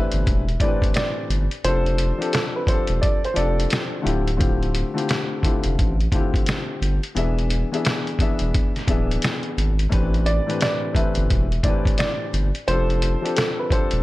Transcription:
Already playing: A2 E3 C4 D4 G4 B4 E5
0.12 G1, closed hi-hat
0.27 E1, kick, closed hi-hat
0.49 closed hi-hat
0.60 A2 E3 C4 D4 G4 B4 D5, kick, closed hi-hat
0.82 kick, closed hi-hat
0.94 D5, snare, closed hi-hat
1.30 G1, closed hi-hat
1.51 closed hi-hat
1.64 F1 F3 C4 D4 G4 A4 C5, closed hi-hat
1.86 closed hi-hat
1.98 closed hi-hat
2.18 F3 C4 D4 G4 A4, closed hi-hat
2.33 A4, snare, closed hi-hat
2.56 B4
2.66 F3 C4 D4 G4 A4 C5, kick, closed hi-hat
2.87 E1, closed hi-hat
3.02 D5, kick, closed hi-hat
3.25 C5, closed hi-hat
3.34 F1 F3 C4 D4 G4 A4 D5, closed hi-hat
3.60 closed hi-hat
3.70 snare, closed hi-hat
4.02 D1 D3 A3 C4 E4 F4 G4
4.07 closed hi-hat
4.28 closed hi-hat
4.37 D3 A3 C4 E4 F4 G4, kick, closed hi-hat
4.63 closed hi-hat
4.75 closed hi-hat
4.94 D3 A3 C4 E4 F4 G4
4.98 closed hi-hat
5.09 snare, closed hi-hat
5.42 D3 A3 C4 E4 F4 G4, kick, closed hi-hat
5.64 F1, closed hi-hat
5.79 A1, kick, closed hi-hat
6.01 closed hi-hat
6.11 D3 A3 C4 E4 F4 G4, kick, closed hi-hat
6.34 kick, closed hi-hat
6.46 snare, closed hi-hat
6.81 G1, closed hi-hat
7.03 closed hi-hat
7.15 E1 E3 B3 D4 G#4 E5, closed hi-hat
7.39 closed hi-hat
7.50 closed hi-hat
7.71 E3 B3 D4 G#4 E5, closed hi-hat
7.85 snare, closed hi-hat
8.07 closed hi-hat
8.19 E3 B3 D4 G#4 E5, kick, closed hi-hat
8.39 E1, closed hi-hat
8.54 kick, closed hi-hat
8.76 snare, closed hi-hat
8.87 D1 E3 B3 D4 G#4 E5, kick, closed hi-hat
9.11 closed hi-hat
9.22 snare, closed hi-hat
9.43 closed hi-hat
9.57 G#1, closed hi-hat
9.79 closed hi-hat
9.89 A1 A2 E3 C4 D4 G4 B4, kick, closed hi-hat
10.14 closed hi-hat
10.26 D5, closed hi-hat
10.47 A2 E3 C4 D4 G4 B4, closed hi-hat
10.61 D5, snare, closed hi-hat
10.93 A2 E3 C4 D4 G4 B4 E5, kick, closed hi-hat
11.15 G1, closed hi-hat
11.30 E1, kick, closed hi-hat
11.52 closed hi-hat
11.63 A2 E3 C4 D4 G4 B4 D5, kick, closed hi-hat
11.85 kick, closed hi-hat
11.98 D5, snare, closed hi-hat
12.33 G1, closed hi-hat
12.55 closed hi-hat
12.68 F1 F3 C4 D4 G4 A4 C5, closed hi-hat
12.90 closed hi-hat
13.02 closed hi-hat
13.22 F3 C4 D4 G4 A4, closed hi-hat
13.37 A4, snare, closed hi-hat
13.59 B4
13.70 F3 C4 D4 G4 A4 C5, kick, closed hi-hat
13.91 E1, closed hi-hat

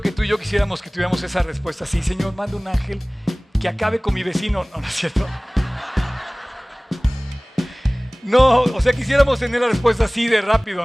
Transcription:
0.05 muted picked electric bass stroke, snare, closed hi-hat
0.18 C#2, kick
0.31 snare, open hi-hat
0.45 G#1
0.58 A1, kick, closed hi-hat
0.85 closed hi-hat
0.99 A1
1.13 B1, snare, closed hi-hat
1.40 kick, closed hi-hat
1.53 C#2
1.67 snare, closed hi-hat
1.81 muted picked electric bass stroke
1.93 B1, kick, snare, closed hi-hat
2.07 kick, snare
2.20 A1, snare, closed hi-hat
2.47 A#1, snare, open hi-hat
2.74 B1, kick, closed hi-hat
3.01 closed hi-hat
3.15 A1
3.28 snare, closed hi-hat
3.55 A2, kick, closed hi-hat
3.82 F#2, snare, closed hi-hat
4.08 B2, kick, snare, closed hi-hat
4.22 snare
4.35 muted picked electric bass stroke, snare, closed hi-hat
4.49 C#2, kick
4.62 snare, open hi-hat
4.76 A#1
5.16 B1, kick, snare, crash
5.57 B1, kick, snare
5.97 B1, kick, snare, crash
6.91 snare
7.04 C#2, kick, crash
7.31 ride bell
7.58 snare, ride bell
7.85 B1, kick, ride bell
8.13 snare, ride bell
8.39 B1, kick, snare, ride bell
8.54 snare
8.66 snare, ride bell
8.79 C#2, kick
8.92 B1, snare, open hi-hat, ride bell
9.06 C2
9.20 C#2, kick, hi-hat pedal, ride bell
9.47 ride bell
9.73 B1, snare, ride bell
10.00 kick, ride bell
10.28 snare, ride bell
10.54 G#1, kick, snare, ride bell

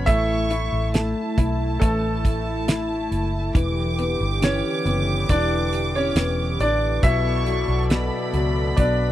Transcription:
0.06 A1 A3 E4 E5 C#6, kick, closed hi-hat
0.50 E4, closed hi-hat
0.72 A1
0.94 A3 A5, snare, closed hi-hat
1.38 B1 E4, kick, closed hi-hat
1.80 A1 A3 A4, kick, closed hi-hat
2.25 kick, closed hi-hat
2.68 E4, snare, closed hi-hat
3.11 F#1, closed hi-hat
3.54 E1 D3 E3 G4 D6, kick, closed hi-hat
3.99 B3, closed hi-hat
4.21 G1
4.42 E3 C#4 C#5, snare, closed hi-hat
4.85 F#1 B3, closed hi-hat
5.29 E1 E3 D4 D5, kick, closed hi-hat
5.73 closed hi-hat
5.95 C#4 C#5
6.15 E1 B3, snare, closed hi-hat
6.59 A1 D4 D5, closed hi-hat
7.03 B1 B2 B3 E4 A4 D5 E5 C#6, kick, closed hi-hat
7.46 F#3, closed hi-hat
7.68 B1
7.90 B2 B5, snare, closed hi-hat
8.33 C#2 F#3, closed hi-hat
8.77 B1 B2 D4 D5, kick, closed hi-hat

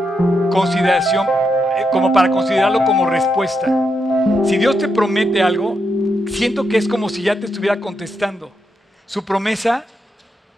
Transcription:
Already playing: G4 G#4 F5
0.19 F3
0.62 F5
0.84 G5
1.05 E5
1.27 C5
1.92 C4
2.36 E5
2.58 G5
2.79 E5
3.01 C5
3.66 C4
4.10 E5
4.26 G#3
4.32 F4
4.38 G4

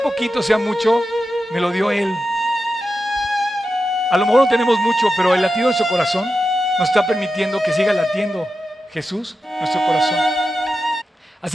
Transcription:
Already playing: C#5
0.18 A#4
1.98 A#5
2.84 G#5
3.67 F#5
4.50 A#5
5.38 F5
6.25 F#5
7.09 D#5
9.47 D#4 F#5
10.66 A#5

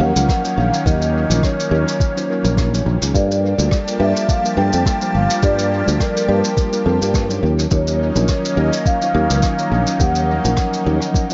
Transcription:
Already playing: D#3 A#3 C#4
0.00 D#2 F3 F#3 C#4 D#4 A#4 F#5
0.16 C#2, shaker
0.29 kick, cross-stick, shaker
0.43 F#3 C#4 D#4 F4 C#5, shaker
0.57 A#1 F5
0.74 shaker
0.84 D#2 F#3 C#4 D#4 F4 A#4 D#5, kick, shaker
1.02 shaker
1.29 A#1 F#3 C#4 D#4 F4 A#4, shaker
1.43 C#5, kick, cross-stick, shaker
1.60 shaker
1.71 D#2 F#3 C#4 D#4 F4 A#4
1.88 shaker
2.00 kick, shaker
2.15 F#3 C#4 D#4 F4 C5, shaker
2.28 F#3 C#4 D#4 F4 A#4
2.44 A#1, shaker
2.57 kick, cross-stick, shaker
2.72 F#3 C#4 D#4 F4 C#5, shaker
2.86 A#1
3.02 C#2, shaker
3.14 G2 F3 G3 A#3 D4 F4 G4 A4 D5 A5, kick, shaker
3.31 shaker
3.58 D2 G3 A#3 D4 F4 A4, shaker
3.71 kick, cross-stick, shaker
3.88 shaker
3.99 G2 G3 A#3 D4 F4 A4 E5
4.17 shaker
4.29 F5, kick, shaker
4.44 G3 A#3 D4 F4 A#4, shaker
4.57 G2 G3 A#3 D4 F4 A4 G5
4.73 F2, shaker
4.86 kick, cross-stick, shaker
5.00 G3 A#3 D4 F4 C5, shaker
5.15 G1 F5
5.30 shaker
5.42 G2 G3 A#3 F4 A4 D5, kick, shaker
5.59 shaker
5.86 D2 G3 A#3 D4 F4 A4, shaker
6.00 A#4, kick, cross-stick, shaker
6.17 shaker
6.27 G2 G3 A#3 D4 F4 A5
6.44 shaker
6.57 kick, shaker
6.71 G3 A#3 D4 F4 A#4, shaker
6.84 F2 G3 A#3 D4 F4 A5
7.02 G2, shaker
7.14 kick, cross-stick, shaker
7.29 F#3 C#4 D#4 F4 C#5, shaker
7.43 D#2 D#3 A#3 C#4 D#4
7.59 shaker
7.71 D#2 F#3 C#4 D#4 F4 A#4 C#5, kick, shaker
7.88 shaker
8.15 A#1 F#3 C#4 D#4 F4 A#4, shaker
8.28 kick, cross-stick, shaker
8.45 shaker
8.56 D#2 F#3 C#4 D#4 F4 A#4 D#5
8.73 shaker
8.86 F5, kick, shaker
9.01 F#3 C#4 D#4 F4 C5, shaker
9.13 D#2 F#3 C#4 D#4 F4 A#4
9.30 C#2, shaker
9.42 kick, cross-stick, shaker
9.58 F#3 C#4 D#4 F4 C#5, shaker
9.72 A#1
9.87 shaker
9.99 D#2 F3 F#3 C#4 D#4 A#4 F#5, kick, shaker
10.16 shaker
10.44 A#1 F3 F#3 C#4 D#4 A#4, shaker
10.57 kick, cross-stick, shaker
10.73 shaker
10.85 D#2 F3 F#3 C#4 D#4 A#4
11.02 shaker
11.14 kick, shaker
11.29 F#3 C#4

